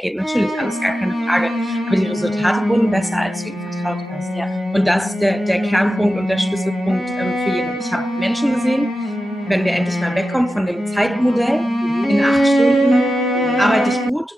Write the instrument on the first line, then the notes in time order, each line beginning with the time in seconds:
cello
0.20 D#4
0.66 A#3
1.96 G#3
2.92 F3
3.52 F3
4.09 F#3
5.01 G#3
5.90 F#3
6.89 B3
7.79 A#3
9.06 G#3
9.47 F3
10.73 G#3
11.15 A#3
12.04 C#4
12.91 B3